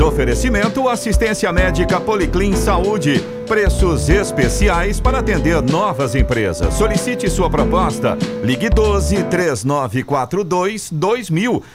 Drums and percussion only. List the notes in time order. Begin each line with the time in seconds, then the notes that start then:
0.00 kick, closed hi-hat
0.31 closed hi-hat
0.62 snare, closed hi-hat
0.94 closed hi-hat
1.14 kick
1.26 closed hi-hat
1.58 kick, closed hi-hat
1.89 snare, closed hi-hat
2.21 closed hi-hat
2.52 closed hi-hat
2.84 closed hi-hat
3.15 snare, closed hi-hat
3.47 closed hi-hat
3.67 kick
3.79 kick, closed hi-hat
4.11 kick, closed hi-hat
4.42 snare, closed hi-hat
4.62 kick
4.73 closed hi-hat
5.05 kick, closed hi-hat
5.26 snare
5.37 closed hi-hat
5.68 snare, closed hi-hat
6.00 closed hi-hat
6.19 kick
6.31 closed hi-hat
6.63 kick, closed hi-hat
6.94 snare, closed hi-hat
7.26 closed hi-hat
7.58 closed hi-hat
7.79 snare
7.90 closed hi-hat
8.20 snare, closed hi-hat
8.52 closed hi-hat
8.72 kick
8.84 closed hi-hat
9.16 closed hi-hat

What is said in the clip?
Oferecimento assistência médica Policlin Saúde. Preços especiais para atender novas empresas. Solicite sua proposta. Ligue 12 3942 2000.